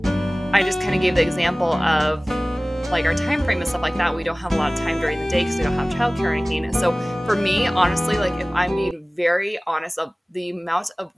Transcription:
<<
  \new Staff \with { instrumentName = "Tenor saxophone" } { \time 4/4 \key g \mixolydian \tempo 4 = 108 d'4 fis'4 d'8 b4 r8 | b8 c'8 d'4 c'8 b4 r8 | e'4 g'4 fis'8 e'4 r8 | b4 d'8 b2 r8 | }
  \new Staff \with { instrumentName = "Nylon-string guitar" } { \time 4/4 \key g \mixolydian << { <fis b d'>4 r8 <fis b d'>4. <fis b d'>8 r8 | <f a d'>4. <gis d'>4. <gis d' f'>8 r8 | <g c' e'>4. <bes e'>4. <ais e' g'>4 | <f a d'>4. <gis d' f'>4 <gis d' f'>4 <c' g' b'>8 | } \\ { g,2 d2 | b,2 e2 | a,2 fis2 | b,2 e2 | } >> }
  \new Staff \with { instrumentName = "Upright bass" } { \clef bass \time 4/4 \key g \mixolydian g,,4. d,8 d,8 d,4. | b,,4. f,8 e,8 b,,4. | a,,4. e,8 fis,,8 cis,4. | b,,4. f,8 e,8 b,,4. | }
  \new DrumStaff \with { instrumentName = "Drums" } \drummode { \time 4/4 <hh bd ss>8 hh8 hh8 <hh bd>8 <hh bd ss>8 hh8 hh8 <hh bd ss>8 | <hh bd>8 hh8 <hh ss>8 <hh bd>8 <hh bd>8 <hh ss>8 hh8 <hh bd>8 | <hh bd ss>8 hh8 hh8 <hh bd>8 <hh bd ss>8 hh8 hh8 <hh bd ss>8 | <hh bd>8 hh8 <hh ss>8 <hh bd>8 <hh bd>8 <hh ss>8 hh8 <hh bd>8 | }
>>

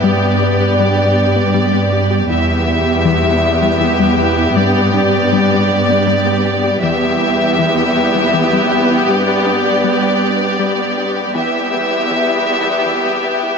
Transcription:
<<
  \new Staff \with { instrumentName = "Violin section" } { \time 6/8 \key e \minor \tempo 4. = 53 d''2. | e''2. | d''2. | e''2. |
d''2. | e''2. | }
  \new Staff \with { instrumentName = "Analog synth pad" } { \time 6/8 \key e \minor << { d''2. | e''2. | d''2. | e''2. |
d''2. | e''2. | } \\ { <g b g'>2. | <g b g'>2.~ | <g b g'>2. | <g b g'>2.~ |
<g b g'>2. | <g b g'>2. | } >> }
  \new Staff \with { instrumentName = "Violin section" } { \time 6/8 \key e \minor g'2. | g'2.~ | g'2. | g'2.~ |
g'2. | g'2. | }
  \new Staff \with { instrumentName = "Synth pluck" } { \time 6/8 \key e \minor g16 r16 d'16 r16 g16 g'16 r16 b16 g16 b16 g'16 g'16 | e16 r16 b16 r16 e16 e'16 r16 g16 e16 g16 e'16 e'16 | g16 r16 d'16 r16 g16 g'16 r16 b16 g16 b16 g'16 g'16 | e16 r16 b16 r16 e16 e'16 r16 g16 e16 g16 e'16 e'16 |
g16 r16 d'16 r16 g16 g'16 r16 b16 g16 b16 g'16 g'16 | e16 r16 b16 r16 e16 e'16 r16 g16 e16 g16 e'16 e'16 | }
  \new Staff \with { instrumentName = "Viola section" } { \time 6/8 \key e \minor b2. | b2.~ | b2. | b2.~ |
b2. | b2. | }
  \new Staff \with { instrumentName = "Cello section" } { \clef bass \time 6/8 \key e \minor g,2. | e,2. | g,2. | e,2. |
g,2. | e,2. | }
>>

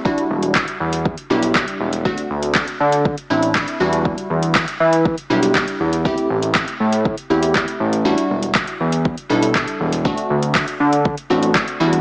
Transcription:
<<
  \new Staff \with { instrumentName = "Synth pluck" } { \time 4/4 \key e \minor \tempo 4 = 120 <g d' e' fis'>4. r4 <g d' e' g'>4 r8 | <a c' d' fis'>4. r4 <a c' d' e'>4 <g d' e' fis'>8~ | <g d' e' fis'>4 r4. <g d' e' g'>4 r8 | <a c' e' g'>4. r4 <a c' e' g'>4 r8 |
<g d' e' fis'>4. r4 <g d' e' a'>4 r8 | <a c' d' fis'>4. r4 <a c' d' fis'>4 <g d' e' fis'>8 | }
  \new Staff \with { instrumentName = "Analog synth bass" } { \clef bass \time 4/4 \key e \minor r8 e,,4 e,4 b,,4 e,,8~ | e,,8 d,4 d4 a,,4 e,8~ | e,8 e,4 e4 b,,4 e,8~ | e,8 a,,4 a,4 e,4 a,,8~ |
a,,8 e,,4 e,4 b,,4 e,,8~ | e,,8 d,4 d4 a,,4 e,8 | }
  \new DrumStaff \with { instrumentName = "Drums" } \drummode { \time 4/4 bd16 hh8 hh16 <hc bd>16 hh8 hh16 bd16 hh8 hh16 <hc bd>16 hh8 hh16 | bd16 hh8 hh16 <hc bd>16 hh8 hh16 bd16 hh8 hh16 <hc bd>16 hh8 hh16 | bd16 hh8 hh16 <hc bd>16 hh8 hh16 bd16 hh8 hh16 <hc bd>16 hh8 hh16 | bd16 hh8 hh16 <hc bd>16 hh8 hh16 bd16 hh8 hh16 <hc bd>16 hh8 hh16 |
r16 hh8 hh16 <hc bd>16 hh8 hh16 bd16 hh8 hh16 <hc bd>16 hh8 hh16 | bd16 hh8 hh16 <hc bd>16 hh8 hh16 bd16 hh8 hh16 <hc bd>16 hh8 hh16 | }
>>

